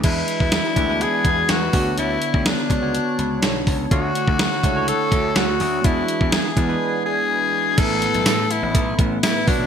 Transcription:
0.03 slap bass E2, tine electric piano E3 G#3 D4 E4 B4, analog synth pad E3 B3 D4 F#4 G#4, tenor saxophone E4, kick, closed hi-hat, crash
0.28 closed hi-hat
0.40 slap bass E2, kick
0.52 snare, closed hi-hat
0.76 slap bass D2, tine electric piano G#3 D4 E4 B4, kick, closed hi-hat
0.88 tine electric piano G#3 D4 E4 B4
1.01 tenor saxophone G#4, closed hi-hat
1.25 slap bass E2, kick, closed hi-hat
1.49 slap bass E2, tenor saxophone F#4, snare, closed hi-hat
1.73 slap bass D2, tine electric piano D3 B3 D4 F#4 C#5, analog synth pad D4 C#5, kick, open hi-hat
1.98 slap bass D2, tenor saxophone E4, closed hi-hat
2.22 closed hi-hat
2.34 slap bass D2, kick
2.46 tenor saxophone D4, snare, closed hi-hat
2.69 slap bass C#2, tine electric piano B3 D4 F#4 C#5, kick, closed hi-hat
2.81 tine electric piano B3 D4 F#4 C#5
2.95 closed hi-hat
3.19 slap bass C#2, closed hi-hat
3.42 slap bass B1, snare, closed hi-hat
3.67 slap bass C#2, kick, open hi-hat
3.91 slap bass D2, tine electric piano D3 A3 D4 F#4 C#5, analog synth pad A3 E4 F#4, tenor saxophone F#4, kick, closed hi-hat
4.15 closed hi-hat
4.28 slap bass D2, kick
4.39 snare, closed hi-hat
4.63 slap bass C#2, tine electric piano A3 D4 F#4 C#5, kick, closed hi-hat
4.76 tine electric piano A3 D4 F#4 C#5
4.88 tenor saxophone A4, closed hi-hat
5.12 slap bass D2, kick, closed hi-hat
5.36 slap bass D2, tenor saxophone F#4, snare, closed hi-hat
5.60 slap bass D2, open hi-hat
5.84 slap bass E2, tine electric piano E3 G#3 D4 E4 B4, analog synth pad E3 B3 D4 G#4, tenor saxophone E4, kick, closed hi-hat
6.08 closed hi-hat
6.21 slap bass E2, kick
6.32 tenor saxophone G#4, snare, closed hi-hat
6.56 slap bass E2, tine electric piano G#3 D4 E4 B4, kick, closed hi-hat
6.68 tine electric piano G#3 D4 E4 B4
7.06 tenor saxophone G#4
7.78 slap bass A1, tine electric piano A2 A3 B3 E4 A4, analog synth pad E3 A3 B3, tenor saxophone A4, kick, closed hi-hat, crash
7.84 tine electric piano B4
8.02 closed hi-hat
8.14 slap bass B1, closed hi-hat
8.26 slap bass A2, snare, closed hi-hat, tambourine
8.51 tenor saxophone E4, closed hi-hat
8.62 slap bass A1
8.75 slap bass B1, kick, closed hi-hat
8.98 slap bass A1, tine electric piano A3 B3 E4 B4, kick, closed hi-hat
9.23 slap bass A2, tenor saxophone E4, snare, closed hi-hat, tambourine
9.47 slap bass B1, tine electric piano B2 B3 D4 F#4 C#5, analog synth pad D3 C#5, tenor saxophone D4, kick, open hi-hat
9.59 slap bass A1

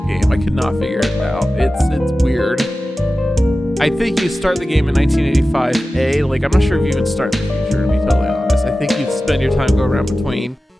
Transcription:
Already playing: reed electric piano F3 G#3 C4 D#4 A4 A#4 F5 G5 G#5 A#5 C6
0.04 fingered electric bass F#1
0.22 fingered electric bass F1, reed electric piano G3 G#3 D#4, kick, closed hi-hat
0.61 reed electric piano A#4, closed hi-hat
0.81 reed electric piano C5
1.00 fingered electric bass G#1, reed electric piano D5, snare, closed hi-hat
1.20 reed electric piano D#5
1.41 fingered electric bass C2, closed hi-hat
1.60 reed electric piano F5, kick
1.74 reed electric piano G5
1.79 fingered electric bass D2, reed electric piano F#3 C4 E4 F#5, kick, closed hi-hat
1.93 reed electric piano C5
2.00 reed electric piano B4
2.19 kick, closed hi-hat
2.39 reed electric piano C5
2.58 snare, closed hi-hat
2.97 fingered electric bass G#1, reed electric piano D5, closed hi-hat
3.18 reed electric piano C5
3.36 fingered electric bass G1, reed electric piano F3 A#3 C#4 A#4, kick, closed hi-hat
3.77 reed electric piano G4, closed hi-hat
4.17 snare, closed hi-hat
4.56 reed electric piano F4, muted fingered electric bass stroke, closed hi-hat
4.75 fingered electric bass A#1, kick
4.94 fingered electric bass C2, reed electric piano E3 A#3 D4 E4, kick, closed hi-hat
5.14 reed electric piano E4
5.35 fingered electric bass D2, kick, closed hi-hat
5.73 snare, closed hi-hat
5.95 fingered electric bass E2
6.13 fingered electric bass F#1, closed hi-hat
6.51 fingered electric bass F1, reed electric piano G3 G#3 D#4 G#4, kick, closed hi-hat
6.72 reed electric piano A#4
6.91 reed electric piano C5, closed hi-hat
7.32 fingered electric bass G#1, snare, closed hi-hat
7.50 reed electric piano D5
7.70 fingered electric bass C2, reed electric piano G3 G#3 D#4, closed hi-hat
7.89 reed electric piano D#5, kick
8.10 reed electric piano F5, kick, closed hi-hat
8.29 reed electric piano D#5
8.49 reed electric piano D5, kick, closed hi-hat
8.89 reed electric piano C5, snare, closed hi-hat
9.08 reed electric piano A#4
9.28 fingered electric bass F#1, closed hi-hat
9.41 reed electric piano G4
9.48 reed electric piano G#4
9.67 fingered electric bass F1, reed electric piano G3 G#3 D#4, kick, closed hi-hat
10.07 closed hi-hat

